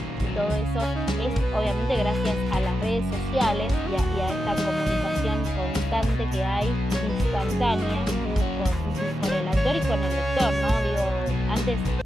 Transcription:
Already playing: distorted electric guitar D#2 F#3 A#3, overdriven electric guitar D#2 A#2 D#3
0.19 fingered electric bass A#1, distorted electric guitar F#3, kick, closed hi-hat
0.24 overdriven electric guitar F#3
0.49 fingered electric bass C#2, distorted electric guitar C#3, overdriven electric guitar C#3, closed hi-hat
0.79 distorted electric guitar C#4, tenor saxophone C#4, overdriven electric guitar G#4, closed hi-hat
0.95 tenor saxophone D#4
1.07 fingered electric bass C#2, distorted electric guitar G#3, overdriven electric guitar C#4, snare, closed hi-hat
1.12 tenor saxophone G#4
1.27 tenor saxophone A#4
1.36 fingered electric bass B1, distorted electric guitar B2, kick, closed hi-hat
1.40 overdriven electric guitar B2, tenor saxophone B4
1.65 distorted electric guitar B2, overdriven electric guitar B2, tenor saxophone B4, closed hi-hat
1.94 fingered electric bass B1, overdriven electric guitar F#3, distorted electric guitar B3, closed hi-hat
2.23 overdriven electric guitar F#3, distorted electric guitar D#4, snare, closed hi-hat
2.53 fingered electric bass B1, distorted electric guitar B3, overdriven electric guitar B3, kick, closed hi-hat
2.80 fingered electric bass F#1, distorted electric guitar F#2, overdriven electric guitar F#2, closed hi-hat
3.10 distorted electric guitar A#3, overdriven electric guitar F#4, closed hi-hat
3.40 fingered electric bass F#1, distorted electric guitar F#3, overdriven electric guitar A#3, snare, closed hi-hat
3.45 tenor saxophone C#4
3.69 distorted electric guitar C#4, overdriven electric guitar F#4, kick, snare, closed hi-hat
3.74 tenor saxophone D#4
3.87 tenor saxophone F#4
3.97 fingered electric bass D#1, distorted electric guitar D#2, overdriven electric guitar D#2, kick, closed hi-hat, shaker
4.28 overdriven electric guitar A#2, distorted electric guitar F#3, tenor saxophone D#4, closed hi-hat, shaker
4.57 overdriven electric guitar D#3, distorted electric guitar A#3, snare, closed hi-hat, shaker
4.86 fingered electric bass A#1, distorted electric guitar F#3, overdriven electric guitar F#3, kick, closed hi-hat, shaker
5.15 fingered electric bass C#2, distorted electric guitar C#3, overdriven electric guitar C#3, closed hi-hat, shaker
5.44 distorted electric guitar C#4, overdriven electric guitar G#4, closed hi-hat, shaker
5.74 fingered electric bass C#2, distorted electric guitar G#3, overdriven electric guitar C#4, snare, closed hi-hat, shaker
6.03 fingered electric bass B1, distorted electric guitar B2, overdriven electric guitar B2, kick, closed hi-hat, shaker
6.32 distorted electric guitar B2, overdriven electric guitar B2, closed hi-hat, shaker
6.61 fingered electric bass B1, overdriven electric guitar F#3, distorted electric guitar B3, closed hi-hat, shaker
6.90 overdriven electric guitar F#3, distorted electric guitar D#4, tenor saxophone C#5, snare, closed hi-hat, shaker
7.09 tenor saxophone B4
7.19 fingered electric bass B1, distorted electric guitar B3, overdriven electric guitar B3, kick, closed hi-hat, shaker
7.24 tenor saxophone A#4
7.38 tenor saxophone A4
7.48 fingered electric bass F#1, distorted electric guitar F#2, overdriven electric guitar F#2, tenor saxophone G#4, closed hi-hat, shaker
7.69 tenor saxophone F#4
7.78 distorted electric guitar A#3, overdriven electric guitar F#4, closed hi-hat
7.83 tenor saxophone D#4
7.96 tenor saxophone C#4
8.06 fingered electric bass A#1, distorted electric guitar F#3, overdriven electric guitar A#3, snare, closed hi-hat, shaker
8.11 tenor saxophone A#3
8.26 tenor saxophone G#3
8.36 distorted electric guitar C#4, overdriven electric guitar F#4, kick, closed hi-hat, shaker
8.41 tenor saxophone F#3
8.65 fingered electric bass D#1, distorted electric guitar D#2, overdriven electric guitar D#2, kick, closed hi-hat, shaker
8.95 overdriven electric guitar A#2, distorted electric guitar F#3, tenor saxophone C#5, closed hi-hat, shaker
9.22 overdriven electric guitar D#3, distorted electric guitar A#3, snare, closed hi-hat, shaker
9.28 tenor saxophone C#5
9.52 fingered electric bass G#1, distorted electric guitar F#3, overdriven electric guitar F#3, tenor saxophone C#5, kick, closed hi-hat, shaker
9.81 fingered electric bass C#2, distorted electric guitar C#3, overdriven electric guitar C#3, tenor saxophone C#5, closed hi-hat, shaker
10.10 distorted electric guitar C#4, overdriven electric guitar G#4, closed hi-hat, shaker
10.39 fingered electric bass C#2, distorted electric guitar G#3, overdriven electric guitar C#4, snare, closed hi-hat, shaker
10.68 fingered electric bass B1, overdriven electric guitar B2, distorted electric guitar B2, kick, closed hi-hat, shaker
10.97 overdriven electric guitar B2, distorted electric guitar B2, closed hi-hat, shaker
11.26 fingered electric bass B1, overdriven electric guitar F#3, distorted electric guitar B3, closed hi-hat, shaker
11.56 overdriven electric guitar F#3, distorted electric guitar D#4, snare, closed hi-hat, shaker
11.85 fingered electric bass B1, distorted electric guitar B3, overdriven electric guitar B3, kick, closed hi-hat, shaker

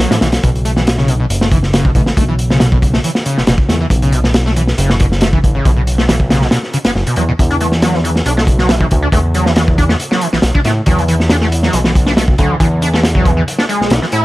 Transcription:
0.00 acid bass F#3, closed hi-hat
0.11 analog synth bass A2, acid bass E3, snare, closed hi-hat
0.21 analog synth bass B1, acid bass E3, snare, closed hi-hat
0.32 snare, closed hi-hat
0.43 analog synth bass B1, acid bass B2, kick, closed hi-hat
0.55 closed hi-hat
0.65 acid bass A3, closed hi-hat
0.76 acid bass E3, snare
0.87 snare, closed hi-hat
0.98 acid bass C#3, snare
1.08 acid bass B2, closed hi-hat
1.20 acid bass B2
1.30 analog synth bass F#1, closed hi-hat
1.41 acid bass A3, snare
1.51 acid bass E3, kick, closed hi-hat
1.63 snare
1.73 acid bass C#3, snare, closed hi-hat
1.85 acid bass B2, kick
1.95 analog synth bass A1, acid bass B2, kick, closed hi-hat
2.06 snare
2.17 analog synth bass B1, acid bass A3, kick, closed hi-hat
2.28 acid bass E3
2.39 closed hi-hat
2.50 acid bass C#3, snare
2.60 acid bass B2, snare, closed hi-hat
2.72 acid bass B2, kick
2.82 kick, closed hi-hat
2.94 acid bass A3, snare
3.04 acid bass E3, closed hi-hat
3.15 snare
3.26 acid bass C#3, closed hi-hat
3.37 analog synth bass F#1, acid bass B2, snare
3.47 analog synth bass F#1, acid bass B2, snare, closed hi-hat
3.58 kick
3.69 analog synth bass E2, acid bass A3, snare, closed hi-hat
3.81 acid bass E3
3.90 analog synth bass B1, kick, closed hi-hat
4.02 acid bass C#3, closed hi-hat
4.12 acid bass B2, closed hi-hat
4.24 acid bass B2, snare
4.34 snare, closed hi-hat
4.46 acid bass A3, snare
4.56 acid bass E3, closed hi-hat
4.67 snare
4.78 analog synth bass F#1, acid bass C#3, closed hi-hat
4.89 acid bass B2, snare
5.00 acid bass B2, kick, closed hi-hat
5.12 snare
5.21 acid bass A3, snare, closed hi-hat
5.33 acid bass E3, kick
5.44 analog synth bass A1, kick, closed hi-hat
5.55 acid bass C#3
5.65 analog synth bass B1, acid bass B2, kick, closed hi-hat
5.76 acid bass B2
5.87 closed hi-hat
5.98 acid bass A3, snare
6.08 acid bass E3, snare, closed hi-hat
6.20 kick
6.30 acid bass C#3, snare, closed hi-hat
6.42 acid bass B2, snare
6.51 acid bass B2, snare, closed hi-hat
6.63 snare
6.74 acid bass C#3, closed hi-hat
6.85 analog synth bass F#1, acid bass B3, snare, closed hi-hat
6.95 analog synth bass F#1, snare
7.07 acid bass B2, closed hi-hat
7.16 analog synth bass E2, acid bass F#3, closed hi-hat
7.29 acid bass B2
7.39 analog synth bass E2, kick, closed hi-hat
7.51 acid bass D4, closed hi-hat
7.60 acid bass A3, closed hi-hat
7.72 snare
7.82 acid bass F#3, snare, closed hi-hat
7.94 acid bass E3, snare
8.04 acid bass E3, closed hi-hat
8.16 snare
8.26 analog synth bass B1, acid bass D4, closed hi-hat
8.37 acid bass A3, snare
8.47 kick, closed hi-hat
8.59 acid bass F#3, snare
8.69 acid bass E3, snare, closed hi-hat
8.81 acid bass E3, kick
8.91 analog synth bass D2, kick, closed hi-hat
9.02 acid bass D4
9.12 analog synth bass E2, acid bass A3, kick, closed hi-hat
9.34 acid bass F#3, closed hi-hat
9.46 acid bass E3, snare
9.56 acid bass E3, snare, closed hi-hat
9.68 kick
9.78 acid bass D4, kick, closed hi-hat
9.89 acid bass A3, snare
10.00 closed hi-hat
10.11 acid bass F#3, snare
10.21 acid bass E3, closed hi-hat
10.33 analog synth bass B1, acid bass E3, snare
10.42 analog synth bass B1, snare, closed hi-hat
10.55 acid bass D4, kick
10.65 analog synth bass A2, acid bass A3, snare, closed hi-hat
10.86 analog synth bass E2, acid bass F#3, kick, closed hi-hat
10.98 acid bass E3, closed hi-hat
11.08 acid bass E3, closed hi-hat
11.20 snare
11.29 acid bass D4, snare, closed hi-hat
11.41 acid bass A3, snare
11.52 closed hi-hat
11.63 acid bass F#3, snare
11.73 analog synth bass B1, acid bass E3, closed hi-hat
11.84 acid bass E3, snare
11.95 kick, closed hi-hat
12.06 acid bass D4, snare
12.17 acid bass A3, snare, closed hi-hat
12.28 kick
12.38 analog synth bass D2, acid bass F#3, kick, closed hi-hat
12.50 acid bass E3
12.60 analog synth bass E2, acid bass E3, kick, closed hi-hat
12.82 acid bass D4, closed hi-hat
12.93 acid bass A3, snare
13.03 snare, closed hi-hat
13.15 acid bass F#3, kick
13.25 acid bass E3, kick, closed hi-hat
13.37 acid bass E3
13.48 closed hi-hat
13.59 acid bass D4, snare
13.69 acid bass G#3, closed hi-hat
13.81 analog synth bass B1, snare
13.90 analog synth bass B1, acid bass E4, snare, closed hi-hat
14.02 acid bass E3, snare
14.12 analog synth bass A2, acid bass E4, closed hi-hat

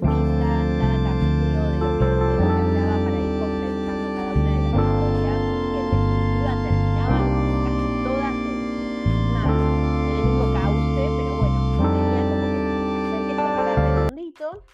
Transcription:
0.02 fingered electric bass D2, tine electric piano F3 A3 C4, pipe organ F4 C5 A5 D6
0.07 tine electric piano D4 A4
0.82 fingered electric bass C2
1.21 fingered electric bass D2
1.81 tine electric piano F4 A4
2.00 fingered electric bass C2, tine electric piano A4 C5
2.21 tine electric piano F4 A4
2.38 fingered electric bass F2, tine electric piano G3 C4 D4 D#4, pipe organ G4 D5
2.43 tine electric piano G#4
2.50 tine electric piano A4
3.18 fingered electric bass D#2
4.36 fingered electric bass D2
4.73 fingered electric bass G1, tine electric piano A#3 C4 D4, pipe organ A#3 F5 C6
4.77 tine electric piano F4 A4
5.53 fingered electric bass F1
5.92 fingered electric bass G1
6.70 fingered electric bass G1
7.08 fingered electric bass C2, tine electric piano A#3 C4 D4 D#4, pipe organ D5 D6
7.13 tine electric piano F4
7.20 tine electric piano G4
7.88 fingered electric bass A#1
9.06 fingered electric bass A1
9.43 fingered electric bass D2, tine electric piano A3 C4 D4, pipe organ A4 F5 D6
9.47 tine electric piano D#4 A4
9.54 tine electric piano F4
10.24 fingered electric bass C2
10.63 fingered electric bass D2
11.41 fingered electric bass C2
11.79 fingered electric bass F2, tine electric piano G3 C4 D4 D#4, pipe organ G4 D5 A5
11.84 tine electric piano A4
12.59 fingered electric bass D#2
13.38 tine electric piano D5 A5
13.58 tine electric piano A4 C5
13.77 fingered electric bass D2, tine electric piano F5
13.97 tine electric piano F4 A4

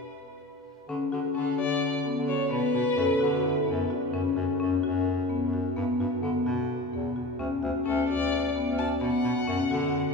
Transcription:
Already playing: violin B4
0.89 bass clarinet D3, marimba C#4
1.12 bass clarinet D3, marimba F#4
1.34 bass clarinet D3, marimba C#4, violin A4
1.58 bass clarinet D3, marimba F#4, violin D5
2.05 marimba B3
2.16 bass clarinet D3
2.27 marimba F#4, violin C#5
2.51 bass clarinet B2, marimba B3, violin B4
2.74 bass clarinet B2, marimba F#4
2.97 bass clarinet F#2, marimba C#4, french horn A4
3.21 bass clarinet D3, marimba F#4
3.33 french horn F#4
3.44 french horn E4
3.67 bass clarinet F#2, marimba B3
3.90 french horn D4, marimba F#4
4.07 french horn C4
4.13 bass clarinet F#2, french horn C#4, marimba C#4
4.36 bass clarinet F#2, marimba F#4
4.60 bass clarinet F#2, marimba C#4
4.83 bass clarinet F#2, marimba F#4
5.29 marimba B3
5.41 bass clarinet F#2
5.53 marimba F#4
5.76 bass clarinet G2, marimba B3
5.99 bass clarinet G2, marimba F#4
6.22 bass clarinet D3, marimba B3
6.45 bass clarinet B2, marimba F#4
6.92 bass clarinet E2, marimba B3
7.16 marimba F#4
7.39 bass clarinet D2, marimba C#4
7.63 bass clarinet D2, marimba F#4
7.85 bass clarinet D2, marimba C#4, violin A4
8.08 bass clarinet D2, marimba F#4, violin D5
8.56 marimba B3
8.66 bass clarinet D2
8.78 marimba F#4, violin A5
9.01 bass clarinet B2, marimba B3, violin F#5
9.24 bass clarinet B2, marimba F#4
9.47 bass clarinet F#2, marimba C#4
9.71 bass clarinet D3, marimba F#4

